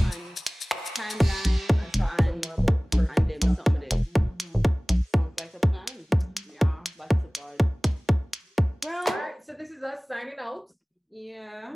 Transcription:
0.12 shaker
0.36 shaker
0.46 closed hi-hat, ride
0.61 shaker
0.71 finger snap
0.86 shaker
0.96 closed hi-hat, ride
1.10 ride, shaker
1.20 analog synth bass E1, kick, crash
1.45 analog synth bass B1, closed hi-hat
1.69 kick
1.94 analog synth bass E1, closed hi-hat
2.19 analog synth bass E1, kick
2.43 closed hi-hat
2.58 analog synth bass D1
2.68 kick
2.92 analog synth bass B1, closed hi-hat
3.17 analog synth bass E1, kick
3.42 analog synth bass B1, closed hi-hat
3.66 kick
3.91 analog synth bass E1, closed hi-hat
4.15 analog synth bass E1, kick
4.40 closed hi-hat
4.54 analog synth bass D1
4.65 kick
4.89 analog synth bass B1, closed hi-hat
5.14 kick
5.38 closed hi-hat
5.63 kick
5.87 closed hi-hat
6.12 kick
6.37 closed hi-hat
6.61 kick
6.86 closed hi-hat
7.10 kick
7.35 closed hi-hat
7.60 kick
7.84 kick, closed hi-hat
8.09 kick
8.33 closed hi-hat
8.58 kick
8.83 closed hi-hat
9.07 snare, clap

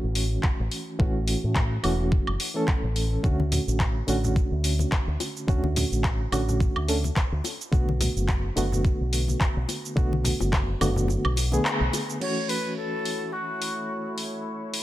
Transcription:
Already playing: reed electric piano E3 A3 C#4 F#4
0.04 fingered electric bass A1
0.15 open hi-hat
0.43 kick, clap
0.60 fingered electric bass A1
0.71 open hi-hat
0.99 fingered electric bass A1, reed electric piano E3 A3 C#4 F#4, kick
1.28 open hi-hat
1.44 fingered electric bass A2
1.55 kick, clap
1.83 fingered electric bass E1, reed electric piano E3 A3 C#4 F#4, open hi-hat, high woodblock
2.12 kick
2.27 fingered electric bass F#1, high woodblock
2.40 open hi-hat
2.54 reed electric piano E3 A3 C#4 A4
2.68 kick, clap
2.83 fingered electric bass A1
2.96 open hi-hat
3.23 fingered electric bass D2, reed electric piano D3 A3 C#4 F#4, kick, shaker
3.40 high conga
3.52 open hi-hat, low conga, shaker
3.68 fingered electric bass A1, shaker
3.80 kick, clap, shaker
4.07 fingered electric bass A1, reed electric piano D3 A3 C#4 F#4, open hi-hat, high conga, shaker
4.24 low conga, shaker
4.36 muted fingered electric bass stroke, kick, shaker
4.51 fingered electric bass D2
4.64 open hi-hat, shaker
4.79 high conga, shaker
4.92 kick, clap, shaker
5.07 fingered electric bass D2
5.20 open hi-hat, high bongo, shaker
5.37 shaker
5.47 fingered electric bass D2, reed electric piano D3 A3 C#4 F#4, kick, shaker
5.64 high conga
5.76 open hi-hat, low conga, shaker
5.92 fingered electric bass A1, shaker
6.04 kick, clap, shaker
6.32 fingered electric bass A1, reed electric piano D3 A3 C#4 F#4, open hi-hat, high conga, high woodblock, shaker
6.49 low conga, shaker
6.60 kick, shaker
6.76 fingered electric bass D2, high woodblock
6.88 reed electric piano D3 A3 C#4 A4, open hi-hat, shaker
7.04 high conga, shaker
7.16 kick, clap, shaker
7.32 fingered electric bass D2
7.44 open hi-hat, high bongo, shaker
7.61 shaker
7.72 fingered electric bass B1, reed electric piano D3 A3 B3 F#4, kick, shaker
7.89 high conga
8.01 open hi-hat, low conga, shaker
8.16 fingered electric bass F#1, shaker
8.28 kick, clap, shaker
8.56 fingered electric bass F#1, reed electric piano D3 A3 B3 F#4, open hi-hat, high conga, shaker
8.72 low conga, shaker
8.85 muted fingered electric bass stroke, kick, shaker
9.01 fingered electric bass B1
9.13 open hi-hat, shaker
9.28 high conga, shaker
9.41 kick, clap, shaker
9.56 fingered electric bass B1
9.68 open hi-hat, high bongo, shaker
9.85 shaker
9.96 fingered electric bass B1, reed electric piano D3 A3 B3 F#4, kick, shaker
10.13 high conga
10.24 open hi-hat, low conga, shaker
10.40 fingered electric bass F#1, high bongo, shaker
10.53 kick, clap, shaker
10.81 fingered electric bass F#1, reed electric piano D3 A3 B3 F#4, open hi-hat, high conga, high woodblock, shaker
10.96 low conga, shaker
11.08 high bongo, shaker
11.25 fingered electric bass B1, high woodblock
11.36 open hi-hat, high bongo, shaker
11.51 reed electric piano D3 A3 B3 G#4, high conga, shaker
11.65 clap, shaker
11.80 fingered electric bass B1
11.93 open hi-hat, high bongo, shaker
12.10 shaker
12.20 reed electric piano E3 A3 C#4 F#4, string section A3 E4 F#4 C#5, flute C#5, crash
12.49 flute B4, open hi-hat
12.77 flute A4
13.05 open hi-hat
13.32 flute F#4
13.62 open hi-hat
14.18 open hi-hat
14.74 open hi-hat

